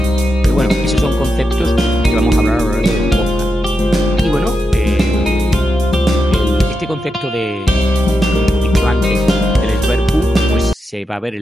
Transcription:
Already playing: sub bass C2, grand piano C3 G3 D#4 C5, clean electric guitar D#4
0.04 closed hi-hat
0.18 closed hi-hat
0.44 sub bass G1, kick, closed hi-hat
0.57 grand piano G3 D#4 C5, snare, closed hi-hat
0.70 clean electric guitar D#4, snare
0.84 grand piano G3 D#4 G4, closed hi-hat
0.97 sub bass A#1, grand piano A#2 A#3 F4 C5, clean electric guitar G4, kick, closed hi-hat
1.06 grand piano C#5
1.12 closed hi-hat
1.24 sub bass A#1, closed hi-hat
1.51 clean electric guitar G4, closed hi-hat
1.65 sub bass C2, grand piano A#3 F4 C#5, closed hi-hat
1.78 clean electric guitar F4, snare
1.92 closed hi-hat
2.04 sub bass A#1, grand piano A#3 F4 G4, clean electric guitar D#4, kick, closed hi-hat
2.18 closed hi-hat
2.32 kick, closed hi-hat
2.45 closed hi-hat
2.59 sub bass F1, closed hi-hat
2.72 grand piano A#3 F4 C#5, closed hi-hat
2.84 clean electric guitar C#4, snare
2.98 grand piano A#3 F4 C#5
3.11 sub bass F1, grand piano G#3 F4 C5, clean electric guitar F4, kick, closed hi-hat
3.26 closed hi-hat
3.39 closed hi-hat
3.64 clean electric guitar G4, closed hi-hat
3.78 sub bass G1, grand piano G#3 F4 C5, closed hi-hat
3.93 snare
4.18 sub bass F1, grand piano G#3 F4 A#4, clean electric guitar G#4, kick, closed hi-hat
4.33 closed hi-hat
4.47 closed hi-hat
4.59 closed hi-hat
4.73 sub bass C2, kick, closed hi-hat
4.85 grand piano G#3 F4 C5, snare, closed hi-hat
4.99 clean electric guitar C4, snare
5.12 grand piano G#3 F4 G#4, closed hi-hat
5.26 sub bass A#1, clean electric guitar D#4, closed hi-hat
5.39 closed hi-hat
5.51 sub bass C2, grand piano C3 G3 F4 C5, clean electric guitar F4, kick, closed hi-hat
5.80 closed hi-hat
5.92 sub bass C#2, grand piano G3 F4 C5, clean electric guitar G4, closed hi-hat
6.07 snare
6.32 sub bass C2, grand piano G3 F4 C5, clean electric guitar F4, kick, closed hi-hat
6.47 closed hi-hat
6.60 kick, crash
7.15 clean electric guitar F4
7.66 sub bass C2, grand piano C3 G3 D#4 C5, clean electric guitar G4, kick, crash
7.81 closed hi-hat
7.96 closed hi-hat
8.07 sub bass A#1, grand piano G3 D#4 G4, closed hi-hat
8.22 clean electric guitar G4, snare
8.33 grand piano G3 D#4 A#4, closed hi-hat
8.48 sub bass C2, kick, closed hi-hat
8.61 closed hi-hat
8.73 grand piano G3 D#4 A#4, clean electric guitar F4, kick, closed hi-hat
9.01 sub bass G1, grand piano G3 D#4 C5, clean electric guitar D#4, closed hi-hat
9.15 snare, closed hi-hat
9.28 clean electric guitar F4, snare
9.41 grand piano G3 D#4 C5, closed hi-hat
9.54 sub bass A#1, grand piano A#2 A#3 F4 C#5, kick, crash
9.69 closed hi-hat
9.82 sub bass A#1, clean electric guitar G4, closed hi-hat
10.09 kick, closed hi-hat
10.21 sub bass C2, grand piano A#3 F4 C#5, closed hi-hat
10.35 clean electric guitar G4, snare
10.48 grand piano A#3 F4 D#5, closed hi-hat
10.61 sub bass A#1, closed hi-hat

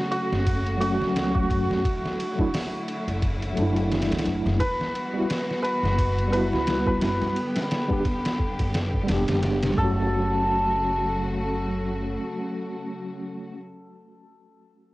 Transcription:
Already playing: string section C#3 F#3 A3 F#4, hammered dulcimer F#4
0.11 hammered dulcimer F#4, ride
0.32 upright bass F#1, snare
0.46 kick, ride
0.66 ride
0.77 tine electric piano F#3 A3, hammered dulcimer F#4
0.81 tine electric piano C#4, ride
0.86 tine electric piano F#4
1.02 upright bass C#2, snare
1.16 snare, ride
1.35 hammered dulcimer F#4, kick
1.50 upright bass F#1, kick, ride
1.70 upright bass F#2, snare
1.84 string section D3 A3 E4, kick, ride
2.05 snare
2.20 ride
2.36 tine electric piano F#3 A3 D4, kick
2.41 tine electric piano E4
2.54 snare, open hi-hat
2.88 ride
3.08 upright bass F#1, ride
3.22 kick, ride
3.42 ride
3.53 tine electric piano F#3 A3
3.57 upright bass F#1, tine electric piano D4, ride
3.62 tine electric piano E4
3.76 ride
3.92 snare, ride
4.02 snare, ride
4.12 upright bass C#2, snare, ride
4.19 snare, ride
4.26 upright bass F#1, ride
4.46 upright bass F#1, snare
4.60 string section E3 G3 B3 F#4, hammered dulcimer B4, kick, ride
4.81 snare
4.95 ride
5.13 tine electric piano G3 B3 E4
5.18 tine electric piano F#4
5.30 snare, ride
5.51 snare
5.62 hammered dulcimer B4, ride
5.83 upright bass F#1, snare
5.98 kick, ride
6.18 ride
6.28 tine electric piano G3 B3
6.32 tine electric piano E4, hammered dulcimer B4, ride
6.37 tine electric piano F#4
6.52 upright bass C#2, snare
6.67 snare, ride
6.87 hammered dulcimer B4, kick
7.01 upright bass F#1, snare, ride
7.22 upright bass F#2, snare
7.35 string section D3 G4, ride
7.56 snare, ride
7.71 snare, ride
7.88 tine electric piano G3 B3 D4, kick
7.93 tine electric piano G4
8.05 kick, ride
8.25 snare, ride
8.39 kick
8.59 upright bass F#1, kick, ride
8.74 snare, ride
8.94 kick
9.03 tine electric piano G3 B3
9.08 upright bass E1, tine electric piano D4, snare, ride
9.13 tine electric piano G4
9.28 upright bass F#1, snare, ride
9.43 snare, ride
9.63 snare, ride
9.71 tine electric piano F#3
9.75 upright bass F#1, string section C#3 F#3 A3 F#4, tine electric piano A3, hammered dulcimer A4, kick
9.80 tine electric piano C#4
9.85 tine electric piano F#4

